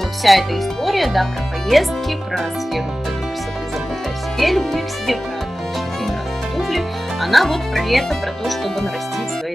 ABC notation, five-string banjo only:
X:1
M:4/4
L:1/8
Q:1/4=178
K:C
V:1 name="Five-string banjo"
D G, G D G, G D G, | G, G G, E G, C E G | G, C E G G, E G E | C E G, C E C G, G |
C F A, C F C A, G | A, C F G A, F G F | G, C E G G, E G E |]